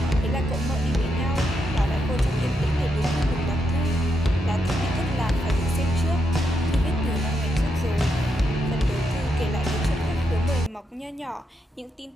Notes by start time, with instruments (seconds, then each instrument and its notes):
Already playing: distorted electric guitar E2
0.12 picked electric bass D1, distorted electric guitar D2, kick
0.54 open hi-hat
0.95 picked electric bass E1, distorted electric guitar E2, kick
1.35 picked electric bass B0, distorted electric guitar B1, snare, open hi-hat
1.77 picked electric bass D1, distorted electric guitar D2, kick
2.19 picked electric bass B0, distorted electric guitar B1, kick, open hi-hat
2.60 picked electric bass D1, distorted electric guitar D2
3.02 snare, open hi-hat
3.22 picked electric bass E1, distorted electric guitar E2, kick
3.85 open hi-hat
4.26 picked electric bass F#1, distorted electric guitar F#2, kick
4.67 picked electric bass B0, distorted electric guitar B1, snare, open hi-hat
5.29 picked electric bass E1, distorted electric guitar E2, kick
5.50 kick, open hi-hat
6.33 snare, open hi-hat
6.74 picked electric bass D1, distorted electric guitar D2, kick
7.16 open hi-hat
7.57 picked electric bass E1, distorted electric guitar E2, kick
7.98 picked electric bass B0, distorted electric guitar B1, snare, open hi-hat
8.39 picked electric bass D1, distorted electric guitar D2, kick
8.81 picked electric bass B0, distorted electric guitar B1, kick, open hi-hat
9.22 picked electric bass D1, distorted electric guitar D2
9.64 snare, open hi-hat
9.84 picked electric bass E1, distorted electric guitar E2, kick
10.47 open hi-hat